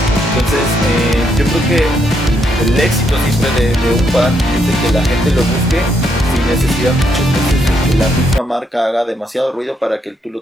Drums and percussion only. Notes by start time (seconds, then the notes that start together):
0.00 crash
0.08 kick
0.15 snare, crash
0.32 crash
0.40 kick
0.48 kick, crash
0.64 crash
0.82 snare
0.98 snare
1.13 kick, open hi-hat
1.29 open hi-hat
1.37 kick
1.45 snare, open hi-hat
1.62 open hi-hat
1.78 kick, open hi-hat
1.95 open hi-hat
2.11 snare, open hi-hat
2.27 kick, open hi-hat
2.43 kick, open hi-hat
2.60 open hi-hat
2.68 kick
2.76 snare, open hi-hat
2.92 open hi-hat
3.09 kick, open hi-hat
3.25 open hi-hat
3.41 snare, open hi-hat
3.58 kick, open hi-hat
3.74 kick, open hi-hat
3.91 open hi-hat
3.99 kick
4.07 snare, open hi-hat
4.24 open hi-hat
4.40 kick, open hi-hat
4.56 open hi-hat
4.72 snare, open hi-hat
4.89 kick, open hi-hat
5.05 kick, open hi-hat
5.22 open hi-hat
5.30 kick
5.38 snare, open hi-hat
5.55 open hi-hat
5.71 kick, open hi-hat
5.87 open hi-hat
6.03 snare, open hi-hat
6.20 kick, open hi-hat
6.36 kick, open hi-hat
6.53 open hi-hat
6.61 kick
6.69 snare, open hi-hat
6.86 open hi-hat
7.02 kick, open hi-hat
7.18 open hi-hat
7.35 snare, open hi-hat
7.51 kick, open hi-hat
7.67 kick, open hi-hat
7.84 open hi-hat
7.92 kick
8.00 snare, open hi-hat
8.16 open hi-hat
8.32 kick, open hi-hat